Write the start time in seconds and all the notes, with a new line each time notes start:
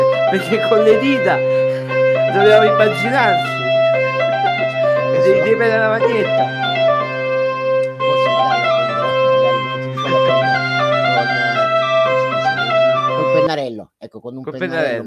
Already playing: C3 C5
0.12 E5
0.27 G5
0.39 F5
0.51 E5
0.78 D5
0.90 C5
1.89 C5
2.15 E5
2.28 G5
2.40 F5
2.66 D5
2.78 E5
2.91 F5
3.04 G5
3.18 F5
3.44 E5
3.94 C3 C5
4.20 E5
4.32 G5
4.46 F5
4.58 E5
4.83 D5
4.96 C5
6.00 C5
6.04 A#4
6.11 C5
6.25 E5
6.38 G5
6.63 F5
6.75 E5
6.88 D5
7.01 C5
8.00 C3 C5 C6
8.26 E5
8.39 G5
8.51 F5 F6
8.64 E5 E6
8.71 D6
8.77 E6
8.89 D5
9.02 C5 C6
9.97 D6
10.04 C5 C6
10.28 E5
10.41 G5 G6
10.54 F5 F6
10.79 D5 D6
10.92 E5 E6
11.04 F5 F6
11.16 G5 G6
11.29 F5
11.54 E5 E6
11.82 D6
12.06 C3 C5 C6
12.31 E5 E6
12.44 G5 G6
12.57 F5 F6
12.69 E5 E6
12.94 D5 D6
13.08 C5 C6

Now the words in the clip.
perché con le dita dobbiamo immaginarci. Eh, devi, so. prendere la lavagnetta forse magari la prenderò, magari forse di quella con, con eh, come si dice, Lady? col pennarello, ecco, con un col pennarello, pennarello.